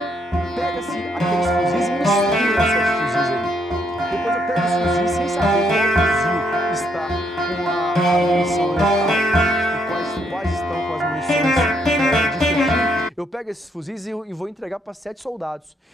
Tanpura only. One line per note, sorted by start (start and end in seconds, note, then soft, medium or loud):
0.00 0.96 F2 medium
0.00 1.57 C3 medium
0.00 0.38 F3 medium
0.38 2.18 F3 medium
0.97 3.37 F2 medium
1.58 3.95 C3 medium
2.18 2.78 F3 medium
2.78 4.55 F3 medium
3.37 5.74 F2 medium
3.95 6.33 C3 medium
4.55 5.15 F3 medium
5.15 6.93 F3 medium
5.74 8.10 F2 medium
6.33 8.69 C3 medium
6.93 7.51 F3 medium
7.51 9.29 F3 medium
8.11 10.47 F2 medium
8.70 11.05 C3 medium
9.29 9.89 F3 medium
9.89 11.64 F3 medium
10.47 13.10 F2 medium
11.05 12.69 C3 medium
11.64 12.23 F3 medium
12.23 13.10 F3 medium
12.69 13.10 C3 medium